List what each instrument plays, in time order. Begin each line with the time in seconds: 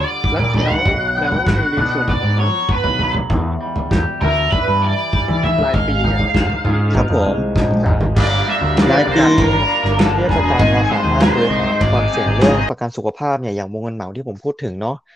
Already playing: clean electric guitar D3 G3 D4 F4, lead electric guitar D5
0.24 clean electric guitar G3, kick
0.39 picked electric bass A#2, floor tom
0.54 picked electric bass A#2, clean electric guitar D3, lead electric guitar F#5, floor tom
0.71 floor tom
0.85 picked electric bass B1, clean electric guitar B2, kick, floor tom
1.16 clean electric guitar B3
1.32 floor tom
1.47 picked electric bass G#1, clean electric guitar F#4, kick, snare
1.77 picked electric bass B2, clean electric guitar D4, floor tom
2.08 clean electric guitar B3, lead electric guitar D5, kick, floor tom
2.23 picked electric bass G#2
2.38 clean electric guitar F#3, lead electric guitar C#5
2.69 clean electric guitar B3, lead electric guitar B4, kick
2.84 picked electric bass B1, floor tom
2.99 clean electric guitar F#3, floor tom
3.15 floor tom
3.30 picked electric bass E2, clean electric guitar E2, kick, floor tom
3.61 clean electric guitar G3
3.76 floor tom
3.91 picked electric bass E2, clean electric guitar G4, kick, snare
4.21 picked electric bass D2, clean electric guitar E4, lead electric guitar A#4, floor tom
4.51 clean electric guitar G3, lead electric guitar B4, kick, floor tom
4.68 picked electric bass G2
4.82 clean electric guitar E3, lead electric guitar D5
5.13 clean electric guitar G3, kick
5.28 picked electric bass E3, floor tom
5.43 picked electric bass E3, clean electric guitar E3, lead electric guitar E5, floor tom
5.58 floor tom
5.73 picked electric bass G#1, clean electric guitar G#3, lead electric guitar F5, kick, floor tom
6.04 clean electric guitar D#4, floor tom
6.19 floor tom
6.34 picked electric bass F1, clean electric guitar C5, kick, snare
6.50 floor tom
6.64 picked electric bass G#2, clean electric guitar F4, floor tom
6.95 clean electric guitar D#4, kick, floor tom
7.10 picked electric bass F2
7.24 picked electric bass C2, clean electric guitar G#3
7.56 picked electric bass A#1, clean electric guitar D#4, kick, snare
7.71 high tom
7.86 picked electric bass G#1, clean electric guitar G#3, mid tom
8.01 floor tom
8.15 picked electric bass G1, clean electric guitar G2 D3 G3 A#3 D4 A#4, kick, crash
8.20 lead electric guitar D5
8.46 clean electric guitar G3 A#3 D4 A#4
8.50 lead electric guitar E5
8.61 picked electric bass D2, clean electric guitar G3 A#3 D4 A#4
8.76 clean electric guitar G2 D3 G3 A#3 D4 A#4, snare, ride bell
8.80 lead electric guitar D5
9.07 picked electric bass C2, clean electric guitar G3 A#3 D4 A#4
9.11 lead electric guitar C5
9.23 clean electric guitar G3 A#3 D4 A#4
9.37 picked electric bass G1, lead electric guitar A#4, kick, ride bell
9.52 clean electric guitar G3 A#3 D4 A#4
9.67 clean electric guitar G3 A#3 D4 A#4
9.82 picked electric bass G1, clean electric guitar G3 A#3 D4 A#4, snare
9.97 clean electric guitar G2 D3 G3 A#3 D4 A#4, lead electric guitar A4, snare, ride bell
10.12 clean electric guitar G3 A#3 D4 A#4
10.29 picked electric bass E1, lead electric guitar G#4, kick, snare
10.43 clean electric guitar G3 A#3 D4 A#4
10.58 picked electric bass G#1, clean electric guitar G#2 D#3 G#3 C4 D#4 G#4, kick, ride bell
10.88 clean electric guitar G#3 C4 D#4 G#4
10.92 lead electric guitar C5
11.03 picked electric bass D#2, clean electric guitar G#3 C4 D#4 G#4
11.18 clean electric guitar G#2 D#3 G#3 C4 D#4 G#4, lead electric guitar C5, snare, ride bell
11.48 picked electric bass C2, clean electric guitar G#3 C4 D#4 G#4
11.66 clean electric guitar G#3 C4 D#4 G#4
11.81 picked electric bass G#1, lead electric guitar D5, kick, ride bell
11.95 clean electric guitar G#3 C4 D#4 G#4
12.11 clean electric guitar G#3 C4 D#4 G#4
12.25 picked electric bass G#1, clean electric guitar C4 D#4 G#4
12.30 clean electric guitar G#3
12.41 clean electric guitar G#2 D#3 G#3 C4 D#4 G#4, lead electric guitar D#5, snare, ride bell
12.56 clean electric guitar G#3 C4 D#4 G#4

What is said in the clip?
แล้วโอเคแล้วครับแล้วในในส่วนของเอ่อรายปีอะนะครับ ที่ที่ครับผมเราจะต้องต้องจ่ายเบี้ยประรายปีกันอะนะครับเบี้ยประกันเราสามารถบริหารความเสี่ยงเรื่องประกันสุขภาพเนี่ยอย่างวงเงินเหมาที่ผมพูดถึงเนาะ